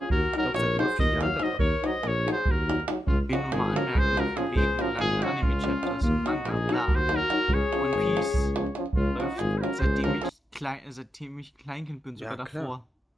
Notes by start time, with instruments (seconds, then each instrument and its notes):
Already playing: alto saxophone F4, trumpet G#4
0.01 davul high
0.10 tuba D#2, alto saxophone F#4, trumpet A#4, davul low
0.33 euphonium D#4, alto saxophone F#4, davul high
0.38 trombone F#3, trumpet A#4
0.54 tuba A#1, trumpet C#5, davul high
0.58 alto saxophone A#4
0.68 davul high
0.78 trombone F#3, euphonium D#4, trumpet C5, davul high
0.84 alto saxophone G#4
0.99 tuba D#2, alto saxophone A#4, trumpet D#5, davul low
1.09 davul high
1.20 trombone F#3, euphonium D#4, alto saxophone C#5, trumpet F5, davul high
1.39 trombone F#3, euphonium D#4, alto saxophone C5, trumpet D#5, davul high
1.59 tuba D#2, alto saxophone A#4, trumpet C#5, davul low
1.82 trombone F#3, euphonium D#4, alto saxophone C5, davul high
1.86 trumpet D#5
1.94 davul high
2.03 tuba A#1, alto saxophone A#4, davul high
2.07 trumpet C#5
2.25 trombone F#3, euphonium D#4, alto saxophone G#4, davul high
2.32 trumpet C5
2.37 davul high
2.45 tuba D#2, alto saxophone F#4, davul low
2.51 trumpet A#4
2.68 trombone F#3, euphonium D#4, davul high
2.80 davul high
2.88 trombone F#3, euphonium D#4, davul high
3.06 tuba C#2, alto saxophone C#4, trumpet F4, davul low
3.31 trombone F3, euphonium C#4, alto saxophone D#4, trumpet F#4, davul high
3.52 tuba G#1, alto saxophone F4, trumpet G#4, davul high
3.65 davul high
3.75 trombone F3, euphonium C#4, alto saxophone F#4, trumpet A#4, davul high
3.94 tuba C#2, alto saxophone G#4, davul low
3.98 trumpet C5
4.08 davul high
4.16 trombone F3, euphonium C#4, alto saxophone F#4, trumpet A#4, davul high
4.36 trombone F3, euphonium C#4, alto saxophone F4, trumpet G#4, davul high
4.47 davul high
4.55 tuba C#2, alto saxophone G#4, trumpet C5, davul low
4.79 trombone F3, euphonium C#4, alto saxophone F#4, trumpet A#4, davul high
4.99 tuba G#1, alto saxophone F4, trumpet G#4, davul high
5.11 davul high
5.22 trombone F3, euphonium C#4, alto saxophone D#4, trumpet F#4, davul high
5.42 tuba C#2, alto saxophone C#4, trumpet F4, davul low
5.53 davul high
5.64 trombone F3, euphonium C#4, davul high
5.83 trombone F3, euphonium C#4, davul high
5.93 davul high
6.01 tuba D#2, alto saxophone A#3, trumpet F4, davul low
6.26 trombone F#3, euphonium D#4, alto saxophone D#4, trumpet F#4, davul high
6.45 tuba A#1, alto saxophone D#4, trumpet G#4, davul high
6.57 davul high
6.69 trombone F#3, euphonium D#4, alto saxophone F#4, davul high
6.74 trumpet A#4
6.88 tuba D#2, davul low
6.95 alto saxophone F#4, trumpet C5
7.01 davul high
7.09 trombone F#3, euphonium D#4, davul high
7.15 alto saxophone F#4, trumpet A#4
7.30 trombone F#3, euphonium D#4, davul high
7.38 davul high
7.48 tuba C#2, davul low
7.54 alto saxophone G#4, trumpet C#5
7.61 davul high
7.73 trombone F3, euphonium C#4, davul high
7.93 tuba G#1, davul high
8.17 trombone F3, euphonium C#4, davul high
8.34 tuba C#2, davul low
8.56 trombone F3, euphonium C#4, davul high
8.66 davul high
8.75 trombone F3, euphonium C#4, davul high
8.86 davul high
8.93 tuba C#2, alto saxophone C#4, trumpet F4, davul low
9.16 trombone F3, alto saxophone D#4, davul high
9.21 euphonium C#4, trumpet F#4
9.35 alto saxophone F4, trumpet G#4, davul high
9.40 tuba G#1
9.53 alto saxophone G#4, davul high
9.58 trombone F3, alto saxophone F#4, trumpet A#4 C5
9.62 euphonium C#4, davul high
9.79 tuba C#2, trumpet C5, davul low
9.83 alto saxophone G#4
9.94 davul high
10.04 trombone F3, euphonium C#4, alto saxophone F#4, trumpet A#4, davul high
10.20 trombone F3, euphonium C#4, alto saxophone F4, trumpet G#4, davul high